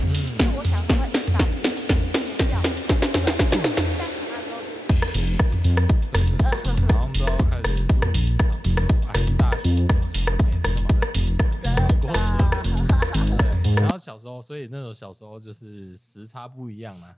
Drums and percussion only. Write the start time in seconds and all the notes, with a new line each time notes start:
0.02 closed hi-hat, mid tom
0.15 open hi-hat
0.27 closed hi-hat
0.39 kick, snare, closed hi-hat
0.52 closed hi-hat
0.64 mid tom, open hi-hat
0.77 closed hi-hat
0.89 kick, snare, closed hi-hat
1.02 closed hi-hat
1.14 snare, open hi-hat
1.27 closed hi-hat, mid tom
1.39 kick, snare, closed hi-hat
1.52 closed hi-hat
1.64 snare, open hi-hat
1.77 closed hi-hat
1.89 kick, snare, closed hi-hat, mid tom
2.02 closed hi-hat
2.14 snare, open hi-hat
2.27 closed hi-hat
2.39 kick, snare, closed hi-hat
2.52 closed hi-hat, mid tom
2.64 snare, open hi-hat
2.77 closed hi-hat
2.89 kick, snare, closed hi-hat
3.02 snare, closed hi-hat
3.14 snare, mid tom, open hi-hat
3.27 snare, closed hi-hat
3.39 kick, snare, closed hi-hat
3.52 snare, closed hi-hat
3.64 snare, open hi-hat
3.77 snare, closed hi-hat, mid tom
4.89 kick, closed hi-hat, mid tom, crash
5.02 cross-stick, closed hi-hat
5.14 open hi-hat
5.27 closed hi-hat
5.39 kick, cross-stick, closed hi-hat
5.52 closed hi-hat, mid tom
5.64 open hi-hat
5.77 cross-stick, closed hi-hat
5.89 kick, closed hi-hat
6.02 closed hi-hat
6.14 cross-stick, mid tom, open hi-hat
6.27 closed hi-hat
6.39 kick, closed hi-hat
6.52 cross-stick, closed hi-hat
6.65 open hi-hat
6.77 closed hi-hat, mid tom
6.89 kick, cross-stick, closed hi-hat
7.02 closed hi-hat
7.14 open hi-hat
7.27 cross-stick, closed hi-hat
7.39 kick, closed hi-hat, mid tom
7.52 closed hi-hat
7.64 cross-stick, open hi-hat
7.77 closed hi-hat
7.89 kick, closed hi-hat
8.02 cross-stick, closed hi-hat, mid tom
8.14 open hi-hat
8.27 closed hi-hat
8.39 kick, cross-stick, closed hi-hat
8.52 closed hi-hat
8.64 mid tom, open hi-hat
8.77 cross-stick, closed hi-hat
8.89 kick, closed hi-hat
9.02 closed hi-hat
9.14 cross-stick, open hi-hat
9.27 closed hi-hat, mid tom
9.39 kick, closed hi-hat
9.52 cross-stick, closed hi-hat
9.64 open hi-hat
9.77 closed hi-hat
9.89 kick, cross-stick, closed hi-hat, mid tom
10.02 closed hi-hat
10.14 open hi-hat
10.27 cross-stick, closed hi-hat
10.39 kick, closed hi-hat
10.52 closed hi-hat, mid tom
10.64 cross-stick, open hi-hat
10.77 closed hi-hat
10.89 kick, closed hi-hat
11.02 cross-stick, closed hi-hat
11.14 mid tom, open hi-hat
11.27 closed hi-hat
11.39 kick, cross-stick, closed hi-hat
11.52 closed hi-hat
11.64 open hi-hat
11.77 cross-stick, closed hi-hat, mid tom
11.89 kick, closed hi-hat
12.02 closed hi-hat
12.14 cross-stick, open hi-hat
12.27 closed hi-hat
12.39 kick, closed hi-hat, mid tom
12.52 cross-stick, closed hi-hat
12.64 open hi-hat
12.77 closed hi-hat
12.89 kick, closed hi-hat, mid tom
13.02 cross-stick, closed hi-hat
13.14 open hi-hat
13.27 closed hi-hat
13.39 kick, cross-stick, closed hi-hat
13.52 closed hi-hat, mid tom
13.64 open hi-hat
13.77 cross-stick, closed hi-hat